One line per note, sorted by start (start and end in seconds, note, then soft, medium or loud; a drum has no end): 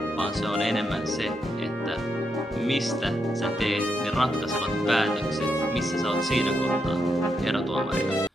0.00 0.26 D#2 medium
0.00 0.31 G#4 medium
0.00 0.31 C5 medium
0.00 0.16 D#5 loud
0.17 0.24 G#3 medium
0.17 0.23 C4 medium
0.17 0.24 C4 medium
0.17 0.23 D#4 medium
0.17 0.23 G#4 medium
0.17 0.34 D#5 loud
0.17 snare soft
0.34 0.80 G#2 medium
0.34 1.40 G#4 medium
0.34 0.53 C5 loud
0.34 1.39 C5 medium
0.34 concert bass drum loud
0.34 snare medium
0.52 0.59 C4 medium
0.52 0.59 D#4 medium
0.52 0.60 G#4 medium
0.52 0.69 F5 loud
0.70 0.77 G#3 medium
0.70 0.77 C4 medium
0.70 0.77 D#4 medium
0.70 0.77 G#4 medium
0.70 1.07 D#5 medium
0.89 1.34 D#2 medium
0.89 concert bass drum medium
0.89 snare medium
1.07 1.14 C4 medium
1.07 1.14 D#4 medium
1.07 1.14 G#4 medium
1.07 1.43 C5 loud
1.07 snare medium
1.24 1.31 G#3 medium
1.24 1.31 C4 medium
1.24 1.32 C4 medium
1.24 1.32 D#4 medium
1.24 1.32 G#4 medium
1.24 snare medium
1.42 1.88 A#2 medium
1.42 3.56 G4 medium
1.42 3.23 A#4 loud
1.42 3.60 C#5 medium
1.42 concert bass drum medium
1.42 snare medium
1.42 crash soft
1.61 1.68 C#4 medium
1.61 1.68 D#4 medium
1.61 1.68 G4 medium
1.78 1.85 G3 medium
1.78 1.85 C#4 medium
1.78 1.86 C#4 medium
1.78 1.86 D#4 medium
1.78 1.86 G4 medium
1.97 2.42 A#2 medium
1.97 concert bass drum medium
1.97 snare medium
2.15 2.22 C#4 medium
2.15 2.22 D#4 medium
2.15 2.22 G4 medium
2.33 2.40 G3 medium
2.33 2.40 C#4 medium
2.33 2.40 D#4 medium
2.33 2.40 G4 medium
2.33 snare medium
2.50 2.96 A#2 medium
2.50 concert bass drum medium
2.50 snare medium
2.69 2.75 C#4 medium
2.69 2.76 D#4 medium
2.69 2.76 G4 medium
2.86 2.93 G3 medium
2.86 2.93 C#4 medium
2.86 2.94 C#4 medium
2.86 2.93 D#4 medium
2.86 2.94 G4 medium
3.04 3.50 A#2 loud
3.04 concert bass drum medium
3.04 snare medium
3.23 3.30 C#4 medium
3.23 3.29 D#4 medium
3.23 3.29 G4 medium
3.23 snare medium
3.40 3.47 G3 medium
3.40 3.47 C#4 medium
3.40 3.47 D#4 medium
3.40 3.47 G4 medium
3.40 3.58 A#4 loud
3.40 snare medium
3.59 4.04 G#2 loud
3.59 4.66 G#4 medium
3.59 4.66 C5 medium
3.59 3.77 C5 loud
3.59 concert bass drum loud
3.59 snare medium
3.59 crash soft
3.76 3.83 C4 medium
3.76 3.83 D#4 medium
3.76 3.83 G#4 medium
3.76 4.11 D#5 loud
3.94 4.02 G#3 medium
3.94 4.01 C4 medium
3.94 4.02 C4 medium
3.94 4.01 D#4 medium
3.94 4.01 G#4 medium
4.13 4.54 D#2 loud
4.13 4.32 F5 loud
4.13 concert bass drum loud
4.13 snare medium
4.30 4.37 C4 medium
4.30 4.37 D#4 medium
4.30 4.37 G#4 medium
4.30 4.39 D#5 loud
4.48 4.56 G#3 loud
4.48 4.55 C4 medium
4.48 4.56 C4 loud
4.48 4.55 D#4 medium
4.48 4.55 G#4 medium
4.48 4.66 D#5 loud
4.48 snare medium
4.66 5.13 G#2 loud
4.66 5.59 G#4 medium
4.66 4.85 C5 loud
4.66 5.59 C5 medium
4.66 concert bass drum medium
4.66 snare medium
4.84 4.91 C4 medium
4.84 4.91 D#4 medium
4.84 4.91 G#4 medium
4.84 5.02 F5 loud
5.03 5.11 G#3 loud
5.03 5.10 C4 medium
5.03 5.11 C4 medium
5.03 5.10 D#4 medium
5.03 5.10 G#4 medium
5.03 5.40 D#5 loud
5.21 5.66 D#2 loud
5.21 concert bass drum medium
5.21 snare medium
5.39 5.46 C4 medium
5.39 5.46 D#4 medium
5.39 5.46 G#4 medium
5.39 5.73 C#5 loud
5.39 snare medium
5.57 5.64 G#3 medium
5.57 5.64 C4 medium
5.57 5.64 C4 loud
5.57 5.64 D#4 medium
5.57 5.64 G#4 medium
5.57 snare medium
5.76 6.21 F2 medium
5.76 7.88 G#4 loud
5.76 7.56 C5 loud
5.76 7.88 C5 loud
5.76 concert bass drum loud
5.76 snare medium
5.76 crash soft
5.93 6.00 C4 medium
5.93 6.00 F4 medium
5.93 6.00 G#4 medium
6.12 6.19 G#3 medium
6.12 6.18 C4 medium
6.12 6.19 C4 medium
6.12 6.19 F4 medium
6.12 6.18 G#4 medium
6.30 6.75 C2 loud
6.30 concert bass drum loud
6.30 snare medium
6.47 6.54 C4 medium
6.47 6.54 F4 medium
6.47 6.54 G#4 medium
6.65 6.74 G#3 medium
6.65 6.72 C4 loud
6.65 6.73 C4 loud
6.65 6.72 F4 medium
6.65 6.72 G#4 loud
6.65 snare medium
6.83 7.29 F2 loud
6.83 concert bass drum loud
6.83 snare medium
7.01 7.08 C4 medium
7.01 7.08 F4 medium
7.01 7.08 G#4 medium
7.18 7.26 G#3 loud
7.18 7.25 C4 medium
7.18 7.26 C4 medium
7.18 7.26 F4 medium
7.18 7.25 G#4 medium
7.38 7.83 C2 loud
7.38 concert bass drum loud
7.38 snare loud
7.55 7.62 C4 medium
7.55 7.62 F4 medium
7.55 7.62 G#4 medium
7.74 7.80 G#3 loud
7.74 7.80 C4 loud
7.74 7.80 F4 loud
7.74 7.80 G#4 medium
7.91 8.27 G2 loud
7.91 8.27 A#4 medium
7.91 8.27 C5 loud
7.91 8.00 C5 loud
7.91 concert bass drum loud
7.91 snare medium
7.91 crash medium
8.09 8.16 A#3 medium
8.09 8.16 C4 loud
8.09 8.16 G4 medium
8.09 8.27 E5 loud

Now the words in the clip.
vaan se on enemmän se, että mistä sä teet ne ratkaisevat päätökset, missä sä oot siinä kohtaa erotuomarina.